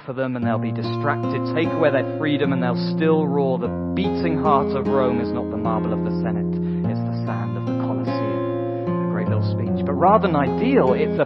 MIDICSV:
0, 0, Header, 1, 2, 480
1, 0, Start_track
1, 0, Key_signature, -5, "minor"
1, 0, Tempo, 802139
1, 258, Time_signature, 4, 2, 24, 8
1, 6691, End_track
2, 0, Start_track
2, 0, Title_t, "Steel-string acoustic guitar"
2, 0, Program_c, 0, 25
2, 252, Note_on_c, 0, 46, 46
2, 503, Note_on_c, 0, 65, 35
2, 738, Note_on_c, 0, 60, 40
2, 977, Note_off_c, 0, 60, 0
2, 980, Note_on_c, 0, 60, 35
2, 983, Note_on_c, 0, 61, 36
2, 987, Note_off_c, 0, 65, 0
2, 989, Note_on_c, 0, 65, 38
2, 1459, Note_on_c, 0, 53, 35
2, 2153, Note_off_c, 0, 61, 0
2, 2176, Note_off_c, 0, 46, 0
2, 2181, Note_on_c, 0, 41, 43
2, 2415, Note_off_c, 0, 65, 0
2, 2418, Note_on_c, 0, 68, 39
2, 2660, Note_off_c, 0, 60, 0
2, 2662, Note_on_c, 0, 56, 41
2, 2895, Note_off_c, 0, 56, 0
2, 2899, Note_off_c, 0, 68, 0
2, 2902, Note_on_c, 0, 56, 37
2, 2905, Note_on_c, 0, 63, 36
2, 2909, Note_on_c, 0, 68, 45
2, 2923, Note_off_c, 0, 53, 0
2, 3379, Note_on_c, 0, 53, 36
2, 4073, Note_off_c, 0, 63, 0
2, 4076, Note_off_c, 0, 68, 0
2, 4093, Note_on_c, 0, 46, 46
2, 4100, Note_off_c, 0, 41, 0
2, 4101, Note_off_c, 0, 56, 0
2, 4349, Note_on_c, 0, 65, 37
2, 4589, Note_on_c, 0, 60, 39
2, 4825, Note_off_c, 0, 60, 0
2, 4827, Note_on_c, 0, 60, 37
2, 4830, Note_on_c, 0, 61, 38
2, 4832, Note_off_c, 0, 65, 0
2, 4835, Note_on_c, 0, 65, 43
2, 5303, Note_off_c, 0, 53, 0
2, 5305, Note_on_c, 0, 53, 37
2, 5541, Note_on_c, 0, 44, 39
2, 5780, Note_off_c, 0, 44, 0
2, 5782, Note_on_c, 0, 42, 38
2, 5995, Note_off_c, 0, 61, 0
2, 6016, Note_off_c, 0, 46, 0
2, 6021, Note_off_c, 0, 42, 0
2, 6027, Note_on_c, 0, 41, 45
2, 6260, Note_off_c, 0, 65, 0
2, 6262, Note_on_c, 0, 68, 38
2, 6502, Note_off_c, 0, 60, 0
2, 6505, Note_on_c, 0, 56, 43
2, 6691, Note_off_c, 0, 41, 0
2, 6691, Note_off_c, 0, 53, 0
2, 6691, Note_off_c, 0, 56, 0
2, 6691, Note_off_c, 0, 68, 0
2, 6691, End_track
0, 0, End_of_file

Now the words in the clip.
for them and they'll be distracted. Take away their freedom and they'll still roar. The beating heart of Rome is not the marble of the Senate, it's the sand of the Colosseum. A great little speech. But rather than ideal, it's a